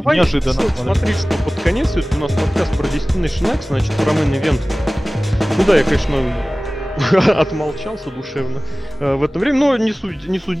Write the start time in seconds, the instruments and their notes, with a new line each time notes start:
0.23 808-style bass F1, analog synth pad G4 G#4 A#4 D#5, kick, closed hi-hat
0.41 closed hi-hat
0.50 808-style bass F1, closed hi-hat
0.59 snare, closed hi-hat
0.69 kick
0.77 closed hi-hat
0.87 808-style bass F2
0.94 kick, closed hi-hat
1.05 snare
1.13 closed hi-hat
1.31 snare, closed hi-hat
1.40 kick
1.48 closed hi-hat
1.57 snare
1.66 808-style bass F1, kick, closed hi-hat
1.75 closed hi-hat
1.84 kick, closed hi-hat
1.94 808-style bass F1
2.01 closed hi-hat
2.11 kick, closed hi-hat
2.29 808-style bass F2, closed hi-hat
2.37 snare, closed hi-hat
2.47 kick
2.56 snare, closed hi-hat
2.65 808-style bass F1
2.73 kick, closed hi-hat
2.83 snare
2.91 closed hi-hat
3.09 808-style bass G#1, analog synth pad F#4 B4 C#5, kick, closed hi-hat
3.27 closed hi-hat
3.36 808-style bass G#1, closed hi-hat
3.44 snare, closed hi-hat
3.54 kick
3.63 closed hi-hat
3.72 808-style bass G#2
3.80 kick, closed hi-hat
3.90 snare
3.98 snare, closed hi-hat
4.08 snare, closed hi-hat
4.16 snare, closed hi-hat
4.26 kick
4.34 closed hi-hat
4.43 snare
4.51 808-style bass G#1, kick, closed hi-hat
4.61 closed hi-hat
4.70 snare, closed hi-hat
4.79 808-style bass G#1
4.87 snare, closed hi-hat
4.97 kick
5.05 snare, closed hi-hat
5.15 808-style bass G#2
5.23 closed hi-hat
5.33 kick
5.41 snare, closed hi-hat
5.50 snare, closed hi-hat
5.59 808-style bass D#1, snare, closed hi-hat
5.68 snare, closed hi-hat
5.76 snare, closed hi-hat
5.86 snare, closed hi-hat
5.95 808-style bass F1, analog synth pad G4 G#4 A#4 D#5, kick, crash